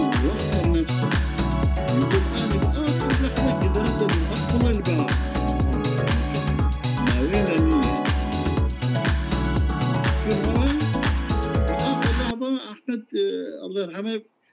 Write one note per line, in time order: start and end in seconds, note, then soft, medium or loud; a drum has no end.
0.00 0.60 D3 medium
0.00 0.61 D3 medium
0.00 0.61 G#3 medium
0.00 0.61 B3 medium
0.00 0.62 C#4 medium
0.00 0.62 F#4 medium
0.00 0.62 B4 medium
0.00 0.60 G#5 medium
0.00 closed hi-hat soft
0.00 cabasa medium
0.00 shaker soft
0.14 kick loud
0.14 clap loud
0.14 closed hi-hat medium
0.14 cabasa medium
0.27 closed hi-hat soft
0.27 high conga medium
0.27 cabasa soft
0.39 0.50 E2 soft
0.39 open hi-hat loud
0.39 low conga medium
0.39 shaker medium
0.52 0.60 E2 medium
0.52 open hi-hat medium
0.52 high conga medium
0.52 cabasa medium
0.52 shaker medium
0.64 0.81 B1 loud
0.64 0.71 D3 medium
0.64 0.71 F#3 medium
0.64 0.71 A3 medium
0.64 0.71 C#4 medium
0.64 4.57 E4 medium
0.64 0.72 E4 loud
0.64 2.60 C#5 medium
0.64 4.57 F#5 medium
0.64 kick loud
0.64 closed hi-hat medium
0.64 cabasa medium
0.64 shaker soft
0.77 closed hi-hat soft
0.77 cabasa soft
0.89 1.05 B2 medium
0.89 open hi-hat loud
0.89 shaker loud
1.02 1.36 D3 medium
1.02 1.36 F#3 medium
1.02 1.36 A3 medium
1.02 1.36 C#4 medium
1.02 1.36 E4 medium
1.02 closed hi-hat soft
1.02 cabasa medium
1.02 shaker soft
1.13 1.22 B1 medium
1.13 kick loud
1.13 clap loud
1.13 closed hi-hat medium
1.13 cabasa medium
1.26 closed hi-hat soft
1.26 cabasa soft
1.38 1.64 B1 loud
1.38 1.73 D3 medium
1.38 1.73 F#3 medium
1.38 1.73 A3 medium
1.38 1.73 C#4 medium
1.38 1.73 E4 medium
1.38 open hi-hat loud
1.38 high conga medium
1.38 shaker medium
1.51 closed hi-hat soft
1.51 cabasa medium
1.51 shaker soft
1.63 1.72 F#2 medium
1.63 kick loud
1.63 closed hi-hat medium
1.63 cabasa medium
1.76 1.98 D3 medium
1.76 1.98 F#3 medium
1.76 1.98 A3 medium
1.76 1.98 C#4 medium
1.76 1.98 F#4 medium
1.76 closed hi-hat soft
1.76 high conga medium
1.76 low conga medium
1.76 cabasa soft
1.87 2.19 B2 medium
1.87 open hi-hat loud
1.87 shaker medium
2.01 2.59 D3 medium
2.01 2.60 F#3 medium
2.01 2.60 A3 medium
2.01 2.60 C#4 medium
2.01 2.60 E4 medium
2.01 closed hi-hat soft
2.01 low conga medium
2.01 cabasa medium
2.01 shaker medium
2.13 kick loud
2.13 clap loud
2.13 closed hi-hat medium
2.13 cabasa medium
2.26 closed hi-hat soft
2.26 cabasa soft
2.37 open hi-hat loud
2.37 high conga medium
2.37 low conga medium
2.37 shaker medium
2.50 2.58 D2 medium
2.50 closed hi-hat soft
2.50 cabasa medium
2.50 shaker soft
2.62 2.79 B1 loud
2.62 2.69 D3 medium
2.62 2.70 F#3 medium
2.62 2.70 A3 medium
2.62 2.70 C#4 medium
2.62 2.70 F#4 loud
2.62 4.59 B4 medium
2.62 kick loud
2.62 closed hi-hat medium
2.62 cabasa medium
2.75 closed hi-hat soft
2.75 cabasa soft
2.87 3.00 B2 medium
2.87 open hi-hat loud
2.87 shaker medium
3.00 3.10 B1 soft
3.00 3.34 D3 medium
3.00 3.34 F#3 medium
3.00 3.34 A3 medium
3.00 3.34 C#4 medium
3.00 3.34 A4 medium
3.00 closed hi-hat soft
3.00 cabasa medium
3.00 shaker soft
3.12 3.20 B1 medium
3.12 kick loud
3.12 clap loud
3.12 closed hi-hat medium
3.12 cabasa medium
3.25 closed hi-hat soft
3.25 cabasa soft
3.36 3.45 B1 loud
3.36 3.59 D3 medium
3.36 3.59 F#3 medium
3.36 3.59 A3 medium
3.36 3.59 C#4 medium
3.36 3.59 E4 loud
3.36 open hi-hat loud
3.36 high conga medium
3.36 shaker medium
3.49 closed hi-hat soft
3.49 low conga medium
3.49 cabasa medium
3.49 shaker soft
3.61 3.73 D3 medium
3.61 3.73 F#3 medium
3.61 3.73 A3 medium
3.61 3.73 C#4 medium
3.61 3.73 E4 loud
3.61 kick loud
3.61 closed hi-hat medium
3.61 high conga loud
3.61 cabasa medium
3.61 shaker soft
3.74 4.58 D3 medium
3.74 4.58 F#3 medium
3.74 4.58 A3 medium
3.74 4.58 C#4 medium
3.74 4.59 E4 medium
3.74 closed hi-hat soft
3.74 cabasa soft
3.86 3.95 B1 medium
3.86 open hi-hat loud
3.86 low conga medium
3.86 shaker medium
3.99 closed hi-hat soft
3.99 cabasa medium
3.99 shaker soft
4.11 kick loud
4.11 clap loud
4.11 closed hi-hat medium
4.11 cabasa medium
4.24 closed hi-hat soft
4.24 high conga medium
4.24 cabasa soft
4.36 4.46 E2 soft
4.36 open hi-hat loud
4.36 low conga medium
4.36 shaker medium
4.49 4.57 E2 medium
4.49 open hi-hat medium
4.49 high conga medium
4.49 cabasa medium
4.49 shaker soft
4.60 4.77 B1 loud
4.60 4.68 D3 medium
4.60 8.54 D3 medium
4.60 4.68 G#3 medium
4.60 4.68 B3 medium
4.60 4.68 C#4 medium
4.60 4.68 F#4 loud
4.60 6.57 C#5 medium
4.60 8.54 G#5 medium
4.60 kick loud
4.60 closed hi-hat medium
4.60 cabasa medium
4.73 closed hi-hat soft
4.73 cabasa soft
4.85 5.02 B2 medium
4.85 open hi-hat loud
4.85 shaker medium
4.98 5.32 D3 medium
4.98 5.32 G#3 medium
4.98 5.32 B3 medium
4.98 5.33 C#4 medium
4.98 5.33 F#4 medium
4.98 closed hi-hat soft
4.98 cabasa medium
4.98 shaker medium
5.10 5.19 B1 medium
5.10 kick loud
5.10 clap loud
5.10 closed hi-hat medium
5.10 cabasa medium
5.23 closed hi-hat soft
5.23 cabasa soft
5.35 5.61 B1 loud
5.35 5.70 D3 medium
5.35 5.70 G#3 medium
5.35 5.70 B3 medium
5.35 5.70 C#4 medium
5.35 5.70 F#4 medium
5.35 open hi-hat loud
5.35 high conga medium
5.35 shaker medium
5.48 closed hi-hat soft
5.48 cabasa medium
5.48 shaker soft
5.60 5.68 F#2 medium
5.60 kick loud
5.60 closed hi-hat medium
5.60 cabasa medium
5.72 5.94 D3 medium
5.72 5.94 G#3 medium
5.72 5.95 B3 medium
5.72 5.95 C#4 medium
5.72 5.95 G#4 medium
5.72 closed hi-hat soft
5.72 high conga medium
5.72 low conga medium
5.72 cabasa soft
5.84 6.15 B2 medium
5.84 open hi-hat loud
5.84 shaker medium
5.97 6.56 D3 medium
5.97 6.56 G#3 medium
5.97 6.56 B3 medium
5.97 6.57 C#4 medium
5.97 6.57 F#4 medium
5.97 closed hi-hat soft
5.97 low conga medium
5.97 cabasa medium
5.97 shaker soft
6.09 kick loud
6.09 clap loud
6.09 closed hi-hat medium
6.09 cabasa medium
6.22 closed hi-hat soft
6.22 cabasa soft
6.34 open hi-hat loud
6.34 high conga medium
6.34 low conga medium
6.34 shaker medium
6.47 6.55 D2 medium
6.47 closed hi-hat soft
6.47 cabasa medium
6.47 shaker medium
6.59 6.76 B1 loud
6.59 6.66 D3 medium
6.59 6.66 G#3 medium
6.59 6.66 B3 medium
6.59 6.66 C#4 medium
6.59 6.67 G#4 loud
6.59 8.55 B4 medium
6.59 kick loud
6.59 closed hi-hat medium
6.59 cabasa medium
6.72 closed hi-hat soft
6.72 cabasa soft
6.83 6.96 B2 medium
6.83 open hi-hat loud
6.83 shaker medium
6.97 7.06 B1 soft
6.97 7.30 D3 medium
6.97 7.31 G#3 medium
6.97 7.31 B3 medium
6.97 7.31 C#4 medium
6.97 7.31 B4 medium
6.97 closed hi-hat soft
6.97 cabasa medium
6.97 shaker medium
7.08 7.17 B1 medium
7.08 kick loud
7.08 clap loud
7.08 closed hi-hat medium
7.08 cabasa medium
7.22 closed hi-hat soft
7.22 cabasa soft
7.33 7.42 B1 loud
7.33 7.55 D3 medium
7.33 7.55 G#3 medium
7.33 7.55 B3 medium
7.33 7.56 C#4 medium
7.33 7.56 F#4 loud
7.33 open hi-hat loud
7.33 high conga medium
7.33 shaker medium
7.46 closed hi-hat soft
7.46 cabasa medium
7.46 shaker medium
7.58 7.69 D3 medium
7.58 7.69 G#3 medium
7.58 7.69 B3 medium
7.58 7.69 C#4 medium
7.58 7.70 F#4 loud
7.58 kick loud
7.58 closed hi-hat medium
7.58 high conga medium
7.58 cabasa medium
7.58 shaker soft
7.71 8.54 D3 medium
7.71 8.54 G#3 medium
7.71 8.55 B3 medium
7.71 8.55 C#4 medium
7.71 8.55 F#4 medium
7.71 closed hi-hat soft
7.71 cabasa soft
7.83 7.92 B1 loud
7.83 open hi-hat loud
7.83 low conga medium
7.83 shaker medium
7.95 closed hi-hat soft
7.95 cabasa medium
7.95 shaker soft
8.07 kick loud
8.07 clap loud
8.07 closed hi-hat medium
8.07 cabasa medium
8.20 closed hi-hat soft
8.20 high conga medium
8.20 cabasa soft
8.32 8.43 E2 soft
8.32 open hi-hat loud
8.32 low conga medium
8.32 shaker medium
8.45 8.53 E2 medium
8.45 open hi-hat medium
8.45 high conga medium
8.45 cabasa medium
8.45 shaker medium
8.57 8.74 B1 loud
8.57 8.64 D3 medium
8.57 8.64 F#3 medium
8.57 8.65 A3 medium
8.57 8.65 C#4 medium
8.57 10.54 E4 medium
8.57 8.65 E4 loud
8.57 10.54 C#5 medium
8.57 10.54 F#5 medium
8.57 kick loud
8.57 closed hi-hat medium
8.57 cabasa medium
8.57 shaker soft
8.70 closed hi-hat soft
8.70 cabasa soft
8.82 8.99 B2 medium
8.82 open hi-hat loud
8.82 shaker medium
8.95 9.29 D3 medium
8.95 9.29 F#3 medium
8.95 9.29 A3 medium
8.95 9.29 C#4 medium
8.95 9.29 E4 medium
8.95 closed hi-hat soft
8.95 cabasa medium
8.95 shaker medium
9.06 9.15 B1 medium
9.06 kick loud
9.06 clap loud
9.06 closed hi-hat medium
9.06 cabasa medium
9.20 closed hi-hat soft
9.20 cabasa soft
9.31 9.58 B1 loud
9.31 9.66 D3 medium
9.31 9.66 F#3 medium
9.31 9.66 A3 medium
9.31 9.67 C#4 medium
9.31 9.67 E4 medium
9.31 open hi-hat loud
9.31 high conga medium
9.31 shaker medium
9.45 closed hi-hat soft
9.45 cabasa medium
9.45 shaker medium
9.56 9.65 F#2 medium
9.56 kick loud
9.56 closed hi-hat medium
9.56 cabasa medium
9.69 9.91 D3 medium
9.69 9.91 F#3 medium
9.69 9.91 A3 medium
9.69 9.91 C#4 medium
9.69 9.92 F#4 loud
9.69 closed hi-hat soft
9.69 high conga medium
9.69 low conga medium
9.69 cabasa soft
9.80 10.12 B2 medium
9.80 open hi-hat loud
9.80 shaker loud
9.94 10.53 D3 medium
9.94 10.53 F#3 medium
9.94 10.53 A3 medium
9.94 10.53 C#4 medium
9.94 10.53 E4 medium
9.94 closed hi-hat soft
9.94 low conga medium
9.94 cabasa medium
9.94 shaker medium
10.06 kick loud
10.06 clap loud
10.06 closed hi-hat medium
10.06 cabasa medium
10.19 closed hi-hat soft
10.19 cabasa soft
10.31 open hi-hat loud
10.31 high conga medium
10.31 low conga medium
10.31 shaker medium
10.44 10.52 D2 medium
10.44 closed hi-hat soft
10.44 cabasa medium
10.44 shaker soft
10.55 10.72 A1 loud
10.55 10.63 E3 medium
10.55 10.63 A3 medium
10.55 10.63 B3 medium
10.55 12.31 C#4 medium
10.55 10.63 C#4 medium
10.55 10.63 A4 loud
10.55 12.31 B4 medium
10.55 12.31 G#5 medium
10.55 kick loud
10.55 closed hi-hat medium
10.55 cabasa medium
10.68 clap soft
10.68 closed hi-hat soft
10.68 cabasa soft
10.80 10.93 A2 medium
10.80 open hi-hat loud
10.80 shaker loud
10.93 11.03 A1 soft
10.93 11.27 E3 medium
10.93 11.27 A3 medium
10.93 11.28 B3 medium
10.93 11.28 C#4 medium
10.93 11.28 B4 medium
10.93 closed hi-hat soft
10.93 cabasa medium
10.93 shaker medium
11.05 11.14 A1 medium
11.05 kick loud
11.05 clap loud
11.05 closed hi-hat medium
11.05 cabasa medium
11.18 closed hi-hat soft
11.18 cabasa soft
11.29 11.39 A1 loud
11.29 11.52 E3 medium
11.29 11.52 A3 medium
11.29 11.52 B3 medium
11.29 11.52 C#4 medium
11.29 11.52 G#4 loud
11.29 kick medium
11.29 open hi-hat loud
11.29 high conga medium
11.29 shaker loud
11.43 closed hi-hat soft
11.43 low conga medium
11.43 cabasa medium
11.43 shaker medium
11.54 11.63 A2 loud
11.54 11.66 E3 medium
11.54 11.66 A3 medium
11.54 11.66 B3 medium
11.54 11.66 C#4 medium
11.54 11.66 G#4 loud
11.54 kick loud
11.54 closed hi-hat medium
11.54 high conga medium
11.54 cabasa medium
11.54 shaker soft
11.67 12.31 E3 medium
11.67 12.31 A3 medium
11.67 12.31 B3 medium
11.67 12.31 C#4 medium
11.67 12.31 G#4 medium
11.67 closed hi-hat soft
11.67 cabasa soft
11.79 open hi-hat loud
11.79 low conga medium
11.79 shaker medium
11.92 closed hi-hat soft
11.92 cabasa medium
11.92 shaker medium
12.04 kick loud
12.04 clap loud
12.04 closed hi-hat medium
12.04 cabasa medium
12.17 closed hi-hat soft
12.17 high conga medium
12.17 cabasa soft